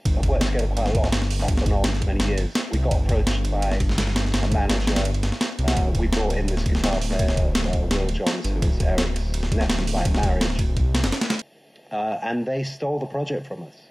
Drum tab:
RD |x-x-x-x-x-x-x---|x-x-x-x-x-x-x-x-|x-x-x-x-x-x-x-x-|x-x-x-xxxxx-x-xx|
HH |--------------o-|----------------|----------------|----------------|
SD |----o----o-ooo-o|-o--oo--o---o---|----o----o-ooooo|oo--oooo--ooo--o|
BD |o-o-------o-----|o-o---o---------|o-o-------o-----|--o-------------|

RD |x-x-x-x-x-x-x---|x-x-x-x-x-x-x-x-|x-x-x-x-x-x-x---|x-x-x-x-x-xxxxx-|
HH |--------------o-|----------------|--------------o-|----------------|
SD |----o----o-ooo-o|-o--oo--o---o---|----o----o-ooo-o|-o--oo----ooooo-|
BD |o-o-------o-----|o-o---o---------|o-o-------o-----|o-o---o-o-------|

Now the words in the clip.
have worked together quite a lot, off and on, for many years. We got approached by a manager uh, we brought in this guitar player, uh, Will Johns, who is Eric's nephew by marriage, uh, and they stole the project from us.